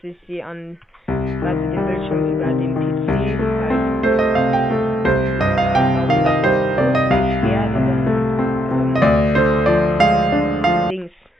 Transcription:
1.08 3.04 C2 soft
1.42 2.09 D#3 soft
1.77 3.04 G3 soft
2.11 2.74 D#3 soft
2.43 3.06 C3 soft
2.76 3.07 D#3 soft
3.08 5.02 C2 medium
3.39 4.02 A3 soft
3.70 5.02 C4 soft
4.03 4.69 A3 soft
4.03 4.18 C5 medium
4.19 4.35 D#5 medium
4.35 5.03 C3 soft
4.35 4.52 F5 medium
4.53 5.02 G5 medium
4.71 5.05 A3 soft
5.05 7.05 C2 soft
5.05 5.42 C5 medium
5.40 6.73 G2 soft
5.40 5.58 D#5 medium
5.58 5.75 F5 medium
5.75 6.77 C3 soft
5.75 6.10 G5 medium
6.09 7.07 D#3 soft
6.09 6.27 F5 medium
6.26 6.44 D#5 medium
6.43 7.08 G3 soft
6.43 6.79 C5 medium
6.78 7.09 C3 soft
6.78 6.93 D5 medium
6.95 7.09 D#5 medium
7.10 8.99 C2 medium
7.10 8.67 F5 medium
7.43 8.67 A2 soft
7.75 8.69 C3 soft
8.07 9.00 A3 soft
8.39 9.01 C4 soft
8.71 9.02 C3 soft
8.96 9.02 D#5 medium
9.02 10.90 D2 medium
9.02 9.35 D5 medium
9.35 10.62 D3 soft
9.35 9.69 C5 medium
9.66 10.64 F3 soft
9.66 10.00 D5 medium
10.00 10.90 G#3 soft
10.00 10.62 F5 medium
10.32 10.90 D4 soft
10.64 10.90 F3 soft
10.64 10.90 F5 medium

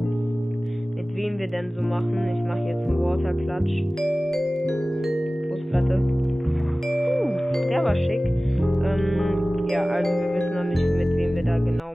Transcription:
0.00 1.26 A#2 medium
0.00 1.27 A#3 medium
0.00 1.28 D4 medium
0.05 1.29 G#4 medium
1.78 2.74 A#2 medium
1.78 2.75 A#3 medium
1.82 2.76 D4 medium
1.82 2.77 F4 medium
2.17 2.51 F5 medium
2.53 2.72 D5 medium
2.73 3.07 A#4 medium
2.85 3.48 D#2 loud
2.85 4.12 D#3 medium
2.85 4.13 C4 medium
2.85 4.14 F4 medium
2.91 4.15 G4 medium
3.60 3.90 G2 medium
3.97 4.33 D5 loud
4.33 4.65 C5 medium
4.64 5.60 D#3 medium
4.64 5.61 C4 medium
4.64 5.62 F4 medium
4.69 5.04 G#4 medium
4.69 5.63 A#4 medium
5.04 5.56 A#4 medium
5.71 6.34 C2 medium
5.71 6.98 C3 medium
5.71 6.99 C4 medium
5.71 7.00 F4 medium
5.77 7.01 A#4 medium
6.46 6.75 D#2 medium
6.83 7.55 D5 loud
7.50 8.46 C3 medium
7.50 8.47 C4 medium
7.50 8.48 F4 medium
7.54 8.49 A#4 medium
7.54 8.21 C5 medium
7.88 8.06 F2 loud
8.24 8.41 A#1 medium
8.45 8.57 C2 medium
8.57 9.31 F1 medium
8.57 9.06 F3 medium
8.57 9.07 D#4 medium
8.57 9.08 G4 medium
8.63 9.09 G#4 loud
9.13 9.91 F3 medium
9.13 9.92 D#4 medium
9.13 9.93 G4 medium
9.19 9.94 G#4 loud
9.31 9.61 G#1 medium
9.69 10.05 D5 medium
10.00 10.70 F3 medium
10.00 10.73 D#4 medium
10.00 10.74 G5 medium
10.05 10.75 G#4 medium
10.05 10.40 C5 medium
10.41 10.76 G#4 medium
10.71 11.46 F1 loud
10.71 11.35 F3 medium
10.71 11.36 C4 medium
10.71 11.37 D#4 medium
10.76 10.83 G#4 medium
10.76 11.28 A4 medium
10.83 11.42 A4 medium
11.42 11.80 A#1 medium
11.42 11.80 A#2 medium
11.42 11.80 A#3 medium
11.42 11.80 D4 medium
11.48 11.80 G#4 medium

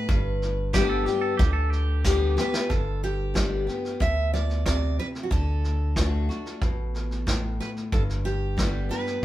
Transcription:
0.00 2.00 B4 medium
0.09 1.08 G1 medium
0.09 1.33 G2 loud
0.09 kick medium
0.09 snare soft
0.42 snare soft
0.73 1.05 D3 medium
0.73 1.05 G3 medium
0.73 1.06 B3 medium
0.73 0.89 G4 loud
0.73 1.05 G4 medium
0.73 kick medium
0.73 snare loud
0.73 hi-hat pedal medium
0.89 1.05 A4 medium
1.05 1.39 B3 soft
1.05 1.21 G4 medium
1.05 1.38 G4 medium
1.05 snare soft
1.21 1.37 A4 medium
1.37 2.38 D2 medium
1.37 2.03 D3 medium
1.37 1.53 G4 medium
1.37 kick loud
1.37 snare soft
1.53 1.70 A4 medium
1.70 2.50 G4 medium
1.70 snare soft
2.04 2.36 D3 medium
2.04 2.36 G3 medium
2.04 2.37 B3 medium
2.04 2.36 G4 medium
2.04 kick medium
2.04 snare medium
2.04 hi-hat pedal medium
2.37 2.70 B3 soft
2.37 2.68 G4 medium
2.37 2.73 B4 medium
2.37 snare medium
2.54 snare medium
2.70 3.69 G1 medium
2.70 3.94 G2 medium
2.70 3.01 A4 medium
2.70 kick medium
2.70 snare soft
3.03 3.97 G4 medium
3.03 snare soft
3.34 3.66 D3 medium
3.34 3.66 G3 medium
3.34 3.67 B3 medium
3.34 3.66 G4 medium
3.34 kick medium
3.34 snare medium
3.34 hi-hat pedal medium
3.67 4.00 B3 soft
3.67 3.99 G4 soft
3.67 snare soft
3.85 snare soft
4.00 4.99 D2 medium
4.00 4.62 B2 medium
4.00 4.33 E5 medium
4.00 kick medium
4.00 snare soft
4.33 4.65 D5 medium
4.33 snare soft
4.50 snare soft
4.66 5.28 C3 medium
4.66 4.99 D5 medium
4.66 kick medium
4.66 snare medium
4.66 hi-hat pedal medium
4.99 5.06 B4 medium
4.99 snare soft
5.15 snare soft
5.23 5.31 F#4 medium
5.31 6.30 D2 medium
5.31 5.95 D3 medium
5.31 7.67 A4 medium
5.31 kick medium
5.31 snare soft
5.64 snare soft
5.96 6.28 D3 medium
5.96 6.28 A3 medium
5.96 6.29 D4 medium
5.96 6.28 F#4 medium
5.96 kick medium
5.96 snare medium
5.96 hi-hat pedal medium
6.29 6.62 D4 soft
6.29 6.60 F#4 soft
6.29 snare soft
6.46 snare soft
6.62 7.61 A1 medium
6.62 7.24 B2 medium
6.62 kick medium
6.62 snare soft
6.94 snare soft
7.11 snare soft
7.27 7.89 A2 medium
7.27 kick medium
7.27 snare loud
7.27 hi-hat pedal medium
7.60 7.69 B4 medium
7.60 snare soft
7.76 snare soft
7.92 8.91 G1 medium
7.92 9.16 G2 medium
7.92 8.01 A4 medium
7.92 kick loud
7.92 snare soft
8.09 snare soft
8.25 8.90 G4 medium
8.25 snare soft
8.57 8.89 D3 soft
8.57 8.89 G3 medium
8.57 8.90 B3 medium
8.57 8.88 G4 medium
8.57 kick medium
8.57 snare medium
8.57 hi-hat pedal medium
8.89 9.22 B3 soft
8.89 9.21 G4 soft
8.89 9.25 B4 medium
8.89 snare soft
9.06 snare soft

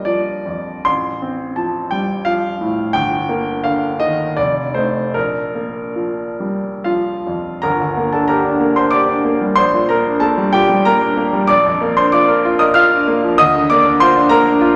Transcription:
0.00 0.81 A#1 soft
0.00 0.06 F3 soft
0.00 0.87 G3 soft
0.00 0.88 A#3 soft
0.00 0.87 D#5 medium
0.00 0.87 F5 soft
0.00 0.87 G5 medium
0.05 0.69 F3 soft
0.05 0.84 D5 medium
0.46 0.85 F2 soft
0.85 2.91 A1 soft
0.85 1.56 C6 medium
1.22 1.77 C4 soft
1.56 2.12 F3 soft
1.56 1.91 A5 medium
1.91 2.26 G3 soft
1.91 2.25 G5 medium
2.25 2.81 F3 soft
2.25 2.94 F5 medium
2.61 2.95 A2 soft
2.93 4.33 G1 medium
2.93 3.64 G5 medium
3.29 3.86 A#3 soft
3.64 4.22 D3 soft
3.64 4.00 F5 medium
4.00 4.37 D#3 soft
4.00 4.37 D#5 medium
4.37 5.12 F1 medium
4.37 4.75 D5 medium
4.74 5.11 A3 soft
4.74 5.11 D#4 soft
4.74 5.14 C5 medium
5.14 7.60 A#1 medium
5.14 7.27 A#4 medium
5.55 6.22 A#3 soft
5.96 6.68 F3 soft
6.40 6.85 G3 soft
6.84 7.50 F3 soft
6.84 7.60 F4 soft
6.84 7.63 F5 medium
7.27 7.64 F2 soft
7.62 9.53 G1 medium
7.62 8.10 A#4 medium
7.62 8.12 A#5 medium
7.80 8.07 D2 soft
7.97 8.23 A#3 soft
8.13 8.39 D4 soft
8.13 8.28 A4 soft
8.13 8.29 A5 medium
8.28 8.55 G4 soft
8.28 8.73 A#4 medium
8.28 8.76 A#5 medium
8.45 8.70 D4 soft
8.60 8.86 A#3 soft
8.76 9.02 D4 soft
8.76 8.92 C5 soft
8.76 8.92 C6 medium
8.91 9.18 G4 medium
8.91 9.53 D5 medium
8.91 9.56 D6 medium
9.08 9.35 D4 soft
9.25 9.51 A#3 soft
9.41 9.58 G3 soft
9.56 11.45 A#1 medium
9.56 9.87 C5 medium
9.56 9.89 C6 medium
9.74 9.99 A#2 soft
9.89 10.15 A#3 soft
9.89 10.20 A#4 medium
9.89 10.21 A#5 medium
10.06 10.32 D4 soft
10.20 10.47 A#3 soft
10.20 10.52 A4 medium
10.20 10.53 A5 medium
10.38 10.63 G3 medium
10.53 10.79 A#2 medium
10.53 10.84 G4 medium
10.53 10.85 G5 medium
10.69 10.95 G3 soft
10.85 11.11 A#3 medium
10.85 11.45 A#4 medium
10.85 11.49 A#5 medium
11.02 11.27 D4 soft
11.17 11.43 A#3 medium
11.33 11.49 G3 soft
11.47 13.34 A#1 medium
11.47 11.94 D5 medium
11.47 11.97 D6 medium
11.65 11.91 F2 medium
11.81 12.07 A#3 medium
11.97 12.23 D4 medium
11.97 12.13 C5 medium
11.97 12.13 C6 medium
12.12 12.39 F4 medium
12.12 12.57 D5 medium
12.12 12.60 D6 medium
12.28 12.54 A#4 medium
12.45 12.70 F4 medium
12.59 12.85 A#4 medium
12.59 12.75 D#5 medium
12.59 12.75 D#6 medium
12.74 13.01 F4 medium
12.74 13.34 F5 medium
12.74 13.38 F6 loud
12.91 13.16 D4 medium
13.08 13.32 A#3 medium
13.23 13.39 F3 medium
13.38 14.76 D2 medium
13.38 13.68 D#5 medium
13.38 13.69 D#6 loud
13.55 13.79 D3 medium
13.70 13.95 A#3 medium
13.70 13.99 D5 medium
13.70 14.00 D6 loud
13.85 14.09 D4 medium
14.00 14.25 F4 medium
14.00 14.29 C5 medium
14.00 14.31 C6 loud
14.16 14.40 D4 medium
14.29 14.55 A#3 medium
14.29 14.59 A#4 medium
14.29 14.61 A#5 loud
14.45 14.70 D4 medium
14.61 14.76 F4 medium

